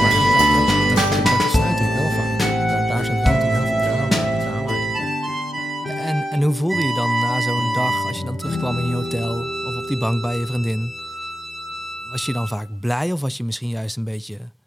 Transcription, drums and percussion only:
0.11 ride, tambourine
0.25 tambourine
0.39 ride, tambourine
0.68 snare
0.81 tambourine
0.96 snare, tambourine
1.12 snare
1.26 snare
1.40 snare
1.54 kick, closed hi-hat
1.83 closed hi-hat
2.11 closed hi-hat
2.39 snare, closed hi-hat
2.68 closed hi-hat
2.97 closed hi-hat
3.26 kick, closed hi-hat
3.54 closed hi-hat
3.83 closed hi-hat
4.11 snare, closed hi-hat
4.40 closed hi-hat
4.68 closed hi-hat

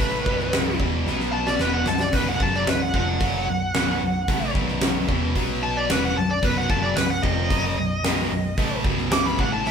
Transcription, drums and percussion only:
0.00 kick, open hi-hat
0.26 kick
0.40 snare
0.53 snare, open hi-hat
0.80 kick
1.07 snare
1.20 snare
1.47 snare
1.59 snare
1.86 snare
1.99 snare
2.13 kick, open hi-hat
2.40 kick
2.54 snare
2.67 snare, open hi-hat
2.94 kick
3.20 kick, open hi-hat
3.74 snare, open hi-hat
4.28 kick, open hi-hat
4.55 kick
4.68 snare
4.81 snare, open hi-hat
5.09 kick
5.35 kick, open hi-hat
5.90 snare, open hi-hat
6.43 kick, open hi-hat
6.70 kick
6.96 snare, open hi-hat
7.23 kick
7.50 kick, open hi-hat
8.04 snare, open hi-hat
8.58 kick, open hi-hat
8.84 kick
8.98 snare
9.11 snare, open hi-hat
9.39 kick
9.66 snare

